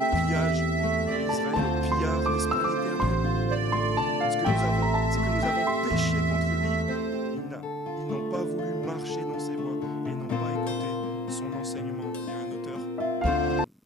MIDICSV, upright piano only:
0, 0, Header, 1, 2, 480
1, 0, Start_track
1, 0, Key_signature, -1, "minor"
1, 0, Tempo, 483871
1, 117, Time_signature, 3, 2, 24, 8
1, 6837, Tempo, 488202
1, 13474, End_track
2, 0, Start_track
2, 0, Title_t, "Upright piano"
2, 0, Program_c, 0, 0
2, 0, Note_on_c, 0, 79, 83
2, 541, Note_off_c, 0, 79, 0
2, 1280, Note_on_c, 0, 81, 73
2, 1506, Note_off_c, 0, 81, 0
2, 1521, Note_on_c, 0, 81, 84
2, 1899, Note_on_c, 0, 84, 86
2, 1908, Note_off_c, 0, 81, 0
2, 2240, Note_on_c, 0, 86, 93
2, 2277, Note_off_c, 0, 84, 0
2, 2492, Note_on_c, 0, 88, 97
2, 2504, Note_off_c, 0, 86, 0
2, 2621, Note_on_c, 0, 86, 99
2, 2626, Note_off_c, 0, 88, 0
2, 2973, Note_on_c, 0, 84, 91
2, 2997, Note_off_c, 0, 86, 0
2, 3678, Note_off_c, 0, 84, 0
2, 3693, Note_on_c, 0, 84, 88
2, 3939, Note_on_c, 0, 81, 94
2, 3949, Note_off_c, 0, 84, 0
2, 4170, Note_on_c, 0, 77, 80
2, 4192, Note_off_c, 0, 81, 0
2, 4409, Note_on_c, 0, 79, 91
2, 4428, Note_off_c, 0, 77, 0
2, 4782, Note_on_c, 0, 82, 82
2, 4791, Note_off_c, 0, 79, 0
2, 4900, Note_on_c, 0, 81, 83
2, 4910, Note_off_c, 0, 82, 0
2, 5382, Note_on_c, 0, 79, 84
2, 5400, Note_off_c, 0, 81, 0
2, 5624, Note_on_c, 0, 84, 77
2, 5634, Note_off_c, 0, 79, 0
2, 7030, Note_off_c, 0, 84, 0
2, 12823, Note_on_c, 0, 76, 54
2, 13051, Note_off_c, 0, 76, 0
2, 13051, Note_on_c, 0, 77, 81
2, 13397, Note_off_c, 0, 77, 0
2, 13420, Note_on_c, 0, 81, 84
2, 13474, Note_off_c, 0, 81, 0
2, 13474, End_track
0, 0, End_of_file